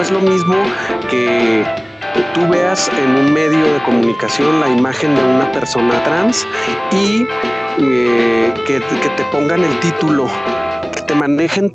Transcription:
Already playing: fingered electric bass E2, overdriven electric guitar A2 G3 C4 E4
0.14 snare, ride
0.26 fingered electric bass F2, harmonica F5 A5 D6, kick, ride
0.52 overdriven electric guitar F3 A3 C4 E4, harmonica C6, ride
0.63 fingered electric bass D2, overdriven electric guitar F3 A3 C4 E4, snare, ride
0.89 honky-tonk piano A3 C4 E4 F4 A4, ride
1.01 fingered electric bass C2, harmonica F4 A4 D5, kick, ride
1.27 overdriven electric guitar F3 A3 C4 E4, harmonica E5, kick, ride
1.38 fingered electric bass A1, overdriven electric guitar F3 A3 C4 E4, harmonica F5, snare, ride
1.65 ride
1.77 fingered electric bass E1, kick, ride
2.02 overdriven electric guitar E3 G#3 D4 G4, ride
2.13 fingered electric bass F1, overdriven electric guitar E3 G#3 D4 G4, harmonica G5, snare, ride
2.40 harmonica E5, ride
2.51 fingered electric bass G1, honky-tonk piano G#3 B3 D4 E4 G4, harmonica D5, kick, snare, ride
2.78 overdriven electric guitar E3 G#3 D4 G4, harmonica D5, muted fingered electric bass stroke, kick, snare, ride
2.89 fingered electric bass G#1, overdriven electric guitar E3 G#3 D4 G4, snare, ride
3.17 snare, ride
3.27 fingered electric bass A1, kick, ride
3.53 overdriven electric guitar A3 E4 G4 C5, snare, ride
3.64 fingered electric bass B1, overdriven electric guitar A3 E4 G4 C5, snare, ride
3.90 honky-tonk piano G3 A3 C4 E4 G4, ride
4.03 fingered electric bass C2, harmonica C6, kick, snare, ride
4.28 overdriven electric guitar A3 E4 G4 C5, kick, ride
4.40 fingered electric bass E2, overdriven electric guitar A3 E4 G4 C5, harmonica D6, snare, ride
4.66 harmonica A5, snare, ride
4.78 fingered electric bass A2, kick, ride
5.04 overdriven electric guitar A3 E4 G4 C5, ride
5.15 fingered electric bass G2, overdriven electric guitar A3 E4 G4 C5, harmonica G#4 C5 E5, snare, ride
5.41 honky-tonk piano G3 A3 C4 E4 G4, harmonica G5, muted fingered electric bass stroke, ride
5.53 fingered electric bass E2, harmonica A5, kick, ride
5.78 overdriven electric guitar A3 E4 G4 C5, kick, ride
5.91 fingered electric bass B2, overdriven electric guitar A3 E4 G4 C5, tenor saxophone E4, snare, ride
6.17 tenor saxophone E4, ride
6.29 fingered electric bass A2, tenor saxophone G4, kick, crash
6.53 overdriven electric guitar A3 E4 G4 C5, tenor saxophone A4, closed hi-hat
6.65 fingered electric bass D2, overdriven electric guitar A3 E4 G4 C5, snare, closed hi-hat
6.80 tenor saxophone C5
6.90 honky-tonk piano G3 A3 C4 E4 G4, snare, closed hi-hat
7.04 fingered electric bass C2, tenor saxophone A4, kick, closed hi-hat
7.29 overdriven electric guitar A3 E4 G4 C5, closed hi-hat
7.42 fingered electric bass B1, overdriven electric guitar A3 E4 G4 C5, snare, closed hi-hat
7.68 snare, closed hi-hat
7.79 fingered electric bass C2, tenor saxophone A4, kick, closed hi-hat
8.05 overdriven electric guitar A3 E4 G4 C5, tenor saxophone G4, snare, closed hi-hat
8.17 fingered electric bass D2, overdriven electric guitar A3 E4 G4 C5, tenor saxophone G4, snare, closed hi-hat
8.42 honky-tonk piano G3 A3 C4 E4 G4, tenor saxophone A4, closed hi-hat
8.56 fingered electric bass E2, tenor saxophone A4, kick, closed hi-hat
8.81 overdriven electric guitar A3 E4 G4 C5, closed hi-hat
8.92 fingered electric bass G2, overdriven electric guitar A3 E4 G4 C5, snare, closed hi-hat
8.97 tenor saxophone C5
9.20 closed hi-hat
9.32 fingered electric bass A2, tenor saxophone A4, kick, closed hi-hat
9.57 overdriven electric guitar A3 E4 G4 C5, tenor saxophone A4, closed hi-hat
9.69 fingered electric bass B2, overdriven electric guitar A3 E4 G4 C5, snare, closed hi-hat
9.95 tenor saxophone G4, muted fingered electric bass stroke, closed hi-hat
10.07 fingered electric bass G2, honky-tonk piano G3 A3 C4 E4 G4, kick, snare, closed hi-hat
10.33 overdriven electric guitar A3 E4 G4 C5, closed hi-hat
10.45 fingered electric bass F2, overdriven electric guitar A3 E4 G4 C5, harmonica G#4 C5 E5, snare, closed hi-hat
10.71 closed hi-hat
10.82 fingered electric bass E2, honky-tonk piano G3 A3 C4 E4 G4, harmonica D#5, kick, closed hi-hat
11.08 overdriven electric guitar A3 E4 G4 C5, harmonica D5, snare, closed hi-hat

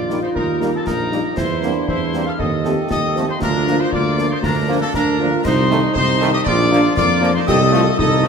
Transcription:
Already playing: tuba A#1, woodwind section F4, euphonium F4, trumpet section D5, piccolo D6
0.09 french horn section G3 A#3 D#4, trombone section G3 A#3, snare
0.23 woodwind section D#4, trumpet section C5, piccolo C6
0.35 tuba D#2, woodwind section D#4, trumpet section A#4, piccolo A#5, concert bass drum
0.60 french horn section G3 A#3 D#4, trombone section G3 A#3, snare
0.74 woodwind section C4, trumpet section A4, piccolo A5
0.85 tuba A#1, woodwind section D#4, trumpet section A#4, concert bass drum, snare
0.89 piccolo A#5
1.11 french horn section G3 A#3 D#4, trombone section G3 A#3, snare
1.36 tuba E2, woodwind section E4, euphonium E4, trumpet section C5, piccolo C6, concert bass drum, snare, crash
1.62 french horn section G3 A#3 C4, trombone section G3 A#3, euphonium D4, snare
1.88 tuba E2, woodwind section E4, trumpet section C5, concert bass drum
1.92 piccolo C6
2.13 trombone section G3 A#3, french horn section G3 A#3 C4, snare
2.26 woodwind section A4, trumpet section F5, piccolo F6
2.38 tuba D#2, euphonium C4, woodwind section A4, trumpet section D#5, piccolo D#6, concert bass drum
2.63 trombone section F3 A3, french horn section F3 A3 C4, euphonium G4, snare
2.90 tuba D#2, woodwind section A4, trumpet section D#5, piccolo D#6, concert bass drum, snare
3.16 french horn section F3 A3 C4, trombone section F3 A3, snare
3.28 woodwind section D#4, trumpet section C5, piccolo C6
3.41 tuba D2, woodwind section D4, euphonium F4, trumpet section A#4, piccolo A#5, concert bass drum, snare, crash
3.66 french horn section F3 A#3 D4, trombone section F3 A#3, snare
3.79 woodwind section D#4, trumpet section C5, piccolo C6
3.91 tuba D2, euphonium A#3, woodwind section F4, trumpet section D5, piccolo D6, concert bass drum
4.17 trombone section F3 A#3, french horn section F3 A#3 D4, snare
4.31 woodwind section D#4, trumpet section C5, piccolo C6
4.43 tuba D2, woodwind section D4, trumpet section A#4, piccolo A#5, concert bass drum, snare
4.69 trombone section F3 A#3, french horn section F3 A#3 D4
4.82 woodwind section C4, trumpet section A4, piccolo A5
4.94 tuba D2, euphonium D4, woodwind section D4, trumpet section A#4, piccolo A#5, concert bass drum, snare
5.18 trombone section F3 A#3, french horn section F3 A#3 D4, euphonium F4
5.44 tuba C2, euphonium D#4, woodwind section D#4, trumpet section C5, piccolo C6, concert bass drum, snare, crash
5.70 trombone section D#3 A3, french horn section D#3 A3 D#4, euphonium D#4, snare
5.94 tuba C2, woodwind section D#4, trumpet section C5, piccolo C6, concert bass drum
6.20 trombone section D#3 A3, french horn section D#3 A3 D#4, snare
6.33 woodwind section G4, trumpet section D#5, piccolo D#6
6.44 tuba A#1, euphonium D4, woodwind section F4, trumpet section D5, piccolo D6, concert bass drum
6.71 trombone section F3 A#3, french horn section F3 A#3 D4, snare
6.96 tuba F2, euphonium A#3, woodwind section F4, trumpet section D5, piccolo D6, concert bass drum, snare
7.21 trombone section F3 A#3, french horn section F3 A#3 D4, snare
7.35 woodwind section D#4, trumpet section C5, piccolo C6
7.46 tuba C2, euphonium G4, woodwind section A4, trumpet section D#5, piccolo D#6, concert bass drum, snare, crash
7.72 trombone section F3 A3, french horn section F3 A3 F4, euphonium F4, snare
7.97 tuba C2, euphonium D#4, woodwind section A4, trumpet section D#5, piccolo D#6, concert bass drum
8.22 trombone section F3 A3, french horn section F3 A3 F4, snare

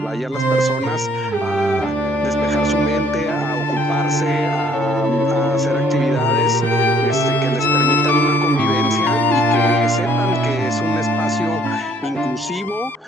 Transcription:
Already playing: cello D3, violin F6
0.34 cello C3, violin C5 C6, viola C5
0.84 cello A#2, violin A#4 A#5, viola A#4
1.33 cello G2, viola G4, violin G4 G5
1.82 cello D2, viola D4, violin D4 D5
3.29 cello D3, viola F4, violin A4 A5
3.77 violin G5
4.26 violin F5
4.74 cello C#3, viola E4, violin C#5
5.70 cello D3, viola F4
6.16 cello A#2, viola G4, violin A#4 A#5
6.64 violin G5
7.12 cello C#3, violin A4 E5
7.61 cello D3, viola F4, violin E6
8.09 violin D6
8.57 cello A2, viola E4, violin G4 C#6
9.06 cello A#2, viola D4, violin F4 A#5
9.31 violin A5
9.57 violin G5
9.81 violin F5
10.06 cello B2, viola D4, violin E4 G#5
10.33 violin E5
10.60 cello A2, viola D4, violin F4 A5
11.63 cello A2, viola C#4, violin E4 A5
12.03 violin G5
12.14 cello D3, viola D4, violin F4 A5
12.41 violin A#5
12.56 violin C6
12.68 violin D6

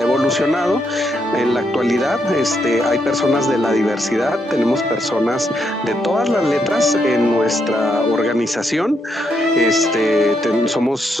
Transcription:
Already playing: hammered dulcimer G3
0.00 hammered dulcimer D3, horsehead fiddle D4, pipa D4, dizi D5, erhu D5
0.29 pipa E4, erhu E5
0.56 pipa D4, horsehead fiddle D4, dizi D5, erhu D5
0.84 pipa D4, horsehead fiddle D4, erhu D5
1.12 hammered dulcimer A2, horsehead fiddle A3, pipa A3, dizi A4, erhu A4
1.37 horsehead fiddle G3, pipa A3
1.43 pipa G3, dizi G4, erhu G4
1.49 dizi E4
1.55 dizi G4
1.96 pipa D4, dizi D5, erhu D5
2.23 hammered dulcimer D3, horsehead fiddle D4, pipa D4, dizi D5, erhu D5
2.51 pipa E4, erhu E5
2.77 horsehead fiddle D4, pipa D4, erhu D5, dizi D5
3.06 dizi D5, erhu D5
3.32 hammered dulcimer A2, horsehead fiddle A3, pipa A3, dizi A4, erhu A4
3.57 horsehead fiddle G3, pipa A3
3.62 pipa G3, dizi G4, erhu G4
4.03 pipa C4, dizi C5
4.11 dizi A4
4.18 dizi C5, erhu D5
4.47 horsehead fiddle D4, pipa D4, erhu D5, dizi D5
4.75 pipa E4, horsehead fiddle E4, erhu E5, dizi E5
5.03 horsehead fiddle D4, pipa D4, dizi D5, erhu D5
5.30 pipa D4, dizi D5, erhu D5
5.58 horsehead fiddle A3, pipa A3, dizi A4, erhu A4
5.85 hammered dulcimer G3, horsehead fiddle G3, pipa G3, erhu G4
6.27 pipa C4, dizi C5
6.41 pipa D4, erhu D5
6.66 hammered dulcimer D3, horsehead fiddle D4, pipa D4, dizi D5, erhu D5
6.73 dizi E5
6.79 dizi D5
6.95 pipa C4, erhu C5
7.21 horsehead fiddle A3, dizi A4, erhu A4
7.25 pipa A3
7.49 dizi C5, erhu C5
7.53 pipa C4
7.76 hammered dulcimer D3, horsehead fiddle D4, pipa D4, dizi D5, erhu D5
7.88 pipa D4
7.93 pipa D4
8.01 pipa D4
8.08 pipa D4
8.17 pipa D4
8.25 pipa D4
9.13 horsehead fiddle D4, pipa D4, dizi D5, erhu E5
9.18 erhu D5
9.29 hammered dulcimer E3, horsehead fiddle E4, pipa E4, dizi E5, erhu E5
9.64 pipa D4
9.85 pipa C4, erhu C5
9.98 pipa D4, horsehead fiddle D4, erhu D5, dizi D5
10.05 pipa D4
10.13 pipa D4
10.21 pipa D4
10.29 pipa D4
10.38 pipa D4
10.52 pipa E4, dizi E5

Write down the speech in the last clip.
evolucionado. En la actualidad, este, hay personas de la diversidad, tenemos personas de todas las letras en nuestra organización. Este, somos